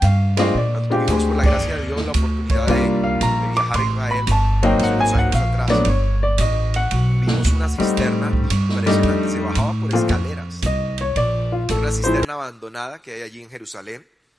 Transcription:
0.02 G2 F5, kick, hi-hat pedal, ride
0.37 G#3 C4 D4 F4 D#5, snare, ride
0.55 A#2 D5, kick
0.90 G#3 C4 D4 F4 G4
1.08 D2 G#4, kick, hi-hat pedal, ride
1.43 D5, kick, crash
1.60 D#2
1.96 snare
2.14 D2, kick, hi-hat pedal, ride
2.50 C#5, kick, ride
2.67 C2 G3 A#3 D4 F4 D5, kick, ride
3.04 F5
3.21 A#1 A#5, kick, hi-hat pedal, ride
3.56 D6, ride
3.74 A1 C6, kick, ride
4.11 B5
4.27 G1, kick, hi-hat pedal, ride
4.32 A5
4.63 F#3 A#3 C4 D#4 G5, ride
4.79 G#1, kick, ride
4.83 F#5
5.00 G#5
5.15 F#5, kick
5.32 A#1 F5, kick, hi-hat pedal, ride
5.67 F#3 A3 B3 D4 D5, snare, ride
5.85 G1, kick, ride
5.89 C#5
6.23 D5
6.38 A1 D#5, kick, hi-hat pedal, ride
6.74 F#5, ride
6.91 B1, kick, ride
7.27 snare
7.44 D2, kick, hi-hat pedal, ride
7.78 G3 A3 C4 D#4, muted upright bass stroke, ride
7.97 A2, kick, ride
8.33 kick
8.50 G2, kick, hi-hat pedal, ride
8.69 snare
8.86 G3 A3 D4 D#4, snare, ride
9.03 F2, kick, ride
9.55 A2, kick, hi-hat pedal, ride
9.91 A#2 F3 A3 C4, ride
9.95 F4
10.09 F2, kick, ride
10.62 C2 D#5, kick, hi-hat pedal, ride
10.98 C#5, ride
11.16 A#1 D5, kick, ride
11.52 F4
11.69 A1 A4, kick, hi-hat pedal, ride
12.04 F3 G#3 C4 E4 C5

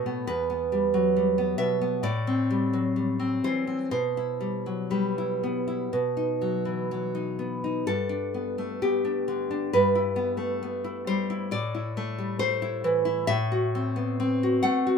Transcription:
Already playing: A2 B2 A3
0.06 B3
0.27 E2 B4
0.50 B3
0.72 G3
0.94 F#3
1.16 G3
1.38 B3
1.58 B2 E5
1.81 B3
2.03 A2 D5
2.27 C4
2.50 G3
2.73 F#3
2.96 G3
3.20 C4
3.44 E3 C5
3.67 C4
3.91 B2 C5
4.17 E4
4.40 G3
4.66 F#3
4.91 G3 B4
5.18 E4
5.43 B3
5.68 E4
5.93 B2
6.17 D#4
6.41 F#3
6.65 E3
6.91 F#3
7.15 D#4
7.39 B3
7.64 D#4
7.87 G2 A4
8.09 D4
8.34 B3
8.58 A3
8.82 B3 G4
9.05 D4
9.28 D3
9.51 D4
9.73 G2 B4
9.95 E4
10.16 B3
10.37 A3
10.63 B3
10.84 E4
11.07 G3 C5
11.30 E4
11.51 A2 D5
11.75 E4
11.97 A3
12.18 G3
12.39 A3 C5
12.62 E4
12.84 E3
13.05 E4
13.27 A2 E5
13.52 F#4
13.75 C4
13.96 B3
14.20 C4
14.43 F#4
14.63 A3 F#5
14.87 F#4

